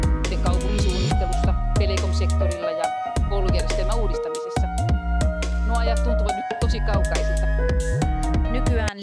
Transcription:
Already playing: felt piano G#2 B3 D#4
0.03 808-style bass G#1, felt piano D#4, kick, closed hi-hat
0.24 felt piano G#2, finger snap, snare, closed hi-hat, reverse cymbal
0.46 808-style bass G#1, felt piano B3, kick, closed hi-hat
0.53 closed hi-hat
0.61 closed hi-hat
0.68 felt piano G#3
0.79 808-style bass G#1, kick, closed hi-hat
0.89 felt piano G#3, closed hi-hat
1.00 808-style bass D#3
1.11 808-style bass D#1, flute section D#5 F#5 A#5 D#6, grand piano F#5, kick, closed hi-hat
1.33 808-style bass A#1, grand piano F5, closed hi-hat
1.44 808-style bass D#1, kick
1.76 808-style bass D#2, grand piano D#5, kick, closed hi-hat
1.97 finger snap, snare, closed hi-hat
2.30 closed hi-hat
2.41 grand piano D5
2.51 closed hi-hat
2.62 grand piano D#5
2.84 grand piano F#5, closed hi-hat
3.06 grand piano F5
3.16 808-style bass F#1, kick, closed hi-hat
3.27 808-style bass D#1
3.49 808-style bass D#1, grand piano D#5, kick
3.59 cross-stick, closed hi-hat
3.70 grand piano D#5, finger snap, snare, closed hi-hat
3.92 closed hi-hat
4.14 grand piano A#4
4.35 closed hi-hat
4.56 808-style bass A#1, flute section F5 F6, grand piano F#5, kick, closed hi-hat
4.78 808-style bass A#2, grand piano F5, closed hi-hat
4.89 808-style bass A#1, kick
5.21 808-style bass A#1, grand piano D#5, kick, closed hi-hat
5.42 finger snap, snare, closed hi-hat
5.75 closed hi-hat
5.86 grand piano D5
5.97 closed hi-hat
6.08 grand piano D#5
6.29 flute section D#5 G#5 B5 G#6, grand piano F#5, closed hi-hat
6.50 grand piano F5, cross-stick
6.62 808-style bass G#1, kick, closed hi-hat
6.72 808-style bass F#1
6.93 808-style bass G#1, grand piano D#5, kick
7.05 closed hi-hat
7.15 grand piano D#5, finger snap, snare, closed hi-hat
7.37 closed hi-hat
7.58 grand piano B4
7.69 808-style bass G#1, kick
7.80 open hi-hat
7.91 808-style bass D#3
8.02 808-style bass D#1, felt piano D#3, grand piano F#5, flute section F#5 A#5 D#6, kick, closed hi-hat
8.23 808-style bass A#1, felt piano D#4, grand piano F5, closed hi-hat
8.34 808-style bass D#1, kick
8.45 felt piano D#5
8.66 808-style bass D#2, grand piano D#5, felt piano D#5, kick, closed hi-hat

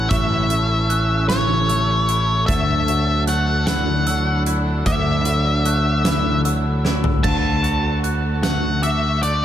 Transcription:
Already playing: string section E3 C#4 A4, clean electric guitar A3 C#4 E4, glockenspiel E6
0.09 picked electric bass A1, clean electric guitar A2, lead electric guitar E5, glockenspiel C#6, kick, closed hi-hat
0.50 clean electric guitar A3, closed hi-hat
0.90 clean electric guitar C#4, glockenspiel F#6, closed hi-hat
1.29 clean electric guitar E4, lead electric guitar C#5, snare, closed hi-hat
1.68 clean electric guitar A3, glockenspiel E6, closed hi-hat
2.09 clean electric guitar E4, closed hi-hat
2.46 picked electric bass D2, clean electric guitar D3, string section F#3 D4, lead electric guitar E5, glockenspiel A6, kick, closed hi-hat
2.88 clean electric guitar F#3, closed hi-hat
3.27 clean electric guitar A3, lead electric guitar F#5, glockenspiel F#6, closed hi-hat
3.67 clean electric guitar E4, lead electric guitar F#5, snare, closed hi-hat
4.07 clean electric guitar F#3, glockenspiel E6, closed hi-hat
4.46 clean electric guitar E4, closed hi-hat
4.86 picked electric bass D2, clean electric guitar D3, lead electric guitar E5, glockenspiel D6, kick, closed hi-hat
5.25 clean electric guitar F#3, closed hi-hat
5.65 clean electric guitar A3, glockenspiel F#6, closed hi-hat
6.05 clean electric guitar E4, snare, closed hi-hat
6.45 clean electric guitar F#3, glockenspiel E6, closed hi-hat
6.84 clean electric guitar E4, snare
7.04 floor tom
7.23 picked electric bass D2, clean electric guitar D3, string section D3 A3 F#4, lead electric guitar A5, glockenspiel A6, kick, crash
7.63 clean electric guitar F#4, closed hi-hat
8.04 glockenspiel F#6, closed hi-hat
8.43 clean electric guitar A3, lead electric guitar F#5, snare, closed hi-hat
8.82 clean electric guitar F#4, lead electric guitar E5, glockenspiel D6, closed hi-hat
9.22 clean electric guitar A3, lead electric guitar D5, closed hi-hat

